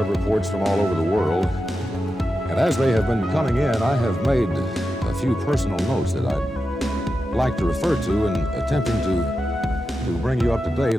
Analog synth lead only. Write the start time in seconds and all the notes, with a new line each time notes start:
0.15 E5
1.17 F#5
2.20 E5
2.97 F#5
3.23 E5
3.73 D#5
3.99 C#5
4.51 C#5
5.02 B4
5.27 C#5
5.53 E5
6.30 C#5
6.56 B4
7.32 C#5
7.58 C#5
8.09 E5
8.35 E5
9.38 F#5
10.40 E5